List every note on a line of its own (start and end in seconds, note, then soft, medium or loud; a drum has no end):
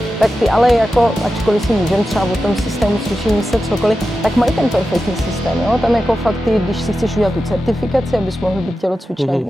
0.00 0.21 A2 medium
0.00 0.21 A2 loud
0.00 0.20 E3 loud
0.00 0.24 E3 medium
0.00 0.21 A3 medium
0.00 0.24 A3 medium
0.00 0.45 A3 loud
0.00 0.21 C#4 medium
0.00 0.22 C#4 medium
0.00 0.45 C#4 loud
0.00 0.23 E4 medium
0.00 0.45 E4 loud
0.00 0.23 A4 medium
0.00 0.24 A4 loud
0.20 0.37 C#2 medium
0.20 0.69 A2 medium
0.20 0.68 E3 medium
0.20 0.46 A3 medium
0.20 0.44 C#4 medium
0.20 0.43 E4 medium
0.20 snare loud
0.20 ride loud
0.25 0.48 E3 medium
0.25 0.44 A3 medium
0.44 0.60 A1 medium
0.44 1.63 E3 medium
0.44 0.71 A3 medium
0.44 0.68 A3 medium
0.44 0.69 C#4 medium
0.44 0.71 E4 medium
0.44 kick medium
0.44 ride medium
0.48 1.64 A2 medium
0.48 0.70 E3 medium
0.68 0.84 D2 medium
0.68 1.16 A2 loud
0.68 1.13 E3 loud
0.68 0.96 E3 loud
0.68 0.93 A3 loud
0.68 0.91 C#4 loud
0.68 0.91 E4 loud
0.68 kick loud
0.68 ride loud
0.72 0.92 A3 loud
0.91 1.07 E2 loud
0.91 1.19 A3 medium
0.91 1.14 A3 medium
0.91 1.14 C#4 medium
0.91 1.16 E4 medium
0.91 1.65 A4 medium
0.91 kick medium
0.91 ride medium
0.96 1.19 E3 medium
1.14 1.45 A1 loud
1.14 1.63 A2 medium
1.14 1.62 E3 medium
1.14 1.40 A3 medium
1.14 1.38 C#4 medium
1.14 1.38 E4 medium
1.14 snare loud
1.14 ride loud
1.19 1.43 E3 medium
1.19 1.39 A3 medium
1.38 1.63 A3 medium
1.38 1.62 C#4 medium
1.38 1.65 E4 medium
1.38 kick medium
1.38 ride medium
1.43 1.66 E3 medium
1.63 1.92 E1 loud
1.63 2.12 E2 loud
1.63 1.88 B2 loud
1.63 2.10 E3 loud
1.63 1.86 E3 loud
1.63 1.88 G#3 loud
1.63 1.87 B3 loud
1.63 1.85 E4 loud
1.63 kick loud
1.63 ride loud
1.86 2.12 B2 medium
1.86 2.14 E3 medium
1.86 2.11 G#3 medium
1.86 2.12 B3 medium
1.86 2.13 E4 medium
1.86 ride medium
2.10 2.26 G#1 loud
2.10 2.59 E2 medium
2.10 2.36 B2 medium
2.10 2.56 E3 medium
2.10 2.36 G#3 medium
2.10 2.36 B3 medium
2.10 2.34 B3 medium
2.10 2.33 E4 medium
2.10 snare loud
2.10 ride loud
2.14 2.34 E3 medium
2.33 2.49 E1 medium
2.33 2.61 E3 medium
2.33 2.58 G#3 medium
2.33 2.58 B3 medium
2.33 2.62 C#4 medium
2.33 2.60 E4 medium
2.33 kick medium
2.33 ride medium
2.37 2.59 B2 medium
2.37 3.52 E3 medium
2.56 2.72 A1 loud
2.56 3.06 E2 loud
2.56 3.05 E3 loud
2.56 2.83 G#3 loud
2.56 2.82 B3 loud
2.56 2.97 B3 loud
2.56 2.80 E4 loud
2.56 kick loud
2.56 ride loud
2.61 2.85 B2 loud
2.61 2.82 E3 loud
2.81 2.96 B1 loud
2.81 3.08 E3 medium
2.81 3.06 G#3 medium
2.81 3.07 B3 medium
2.81 3.08 E4 medium
2.81 4.01 G#4 medium
2.81 kick medium
2.81 ride medium
2.86 3.07 B2 medium
2.96 3.08 C#4 medium
3.05 3.35 E1 loud
3.05 3.53 E2 medium
3.05 3.31 B2 medium
3.05 3.52 E3 medium
3.05 3.29 E3 medium
3.05 3.32 G#3 medium
3.05 3.30 B3 loud
3.05 3.30 B3 medium
3.05 3.28 E4 medium
3.05 snare loud
3.05 ride loud
3.28 3.54 E3 medium
3.28 3.53 G#3 medium
3.28 3.54 B3 medium
3.28 3.55 D4 loud
3.28 3.54 E4 medium
3.28 kick medium
3.28 ride medium
3.32 3.53 B2 medium
3.53 3.82 E1 loud
3.53 3.98 E2 loud
3.53 3.77 B2 loud
3.53 3.99 E3 loud
3.53 3.75 E3 loud
3.53 3.79 G#3 loud
3.53 3.77 B3 loud
3.53 5.20 E4 loud
3.53 3.75 E4 loud
3.53 kick loud
3.53 ride loud
3.76 3.99 B2 medium
3.76 4.01 E3 medium
3.76 4.01 G#3 medium
3.76 4.01 B3 medium
3.76 4.03 E4 medium
3.76 ride medium
3.99 4.15 G#1 loud
3.99 4.45 E2 medium
3.99 4.25 B2 medium
3.99 4.45 E3 medium
3.99 4.22 E3 medium
3.99 4.26 G#3 medium
3.99 4.24 B3 medium
3.99 snare loud
3.99 ride loud
4.04 4.22 E4 medium
4.23 4.39 E1 loud
4.23 4.47 B2 medium
4.23 4.48 E3 medium
4.23 5.18 E3 medium
4.23 4.48 B3 medium
4.23 4.48 E4 medium
4.23 ride medium
4.27 4.47 G#3 medium
4.46 4.63 A1 medium
4.46 4.91 E2 medium
4.46 4.72 B2 loud
4.46 4.92 E3 medium
4.46 4.68 E3 loud
4.46 4.73 G#3 loud
4.46 4.72 B3 loud
4.46 4.70 E4 loud
4.46 kick loud
4.46 ride loud
4.70 4.86 B1 loud
4.70 4.92 B2 medium
4.70 4.94 E3 medium
4.70 4.95 B3 medium
4.70 4.96 E4 medium
4.70 5.19 G#4 medium
4.70 ride medium
4.75 4.94 G#3 medium
4.92 5.10 E1 medium
4.92 5.15 E2 medium
4.92 5.17 B2 medium
4.92 5.15 E3 medium
4.92 5.19 E3 medium
4.92 5.17 G#3 medium
4.92 snare loud
4.92 ride medium
4.97 5.18 B3 medium
4.97 5.20 E4 medium
5.16 8.59 E1 medium
5.16 8.67 E2 loud
5.16 8.68 B2 loud
5.16 8.66 E3 loud
5.16 8.68 G#3 loud
5.16 8.69 B3 medium
5.16 8.60 B3 loud
5.16 kick loud
5.16 crash medium
5.21 8.71 E3 loud
5.21 8.71 E4 loud
5.21 8.71 G#4 loud
5.21 8.72 G#4 loud